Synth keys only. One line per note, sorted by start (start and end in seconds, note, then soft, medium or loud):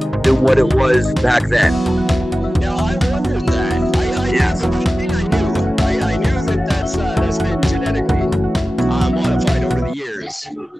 1.63 3.44 F#3 medium
1.63 3.44 B3 medium
1.63 3.44 E4 medium
1.63 3.44 F#4 medium
3.48 4.61 F#3 medium
3.48 4.61 B3 medium
3.48 4.61 E4 medium
3.48 4.61 F#4 medium
4.63 5.32 F#3 medium
4.63 5.32 B3 medium
4.63 5.31 E4 medium
4.63 5.31 F#4 medium
5.32 7.13 A3 medium
5.32 7.13 C#4 medium
5.32 7.13 E4 medium
5.32 7.13 F#4 medium
7.17 8.07 A3 medium
7.17 8.07 C#4 medium
7.17 8.07 E4 medium
7.17 8.07 F#4 medium
8.09 8.78 A3 medium
8.09 8.78 C#4 medium
8.09 8.77 E4 medium
8.09 8.77 F#4 medium
8.78 9.93 F#3 medium
8.78 9.93 B3 medium
8.78 9.93 E4 medium
8.78 9.93 F#4 medium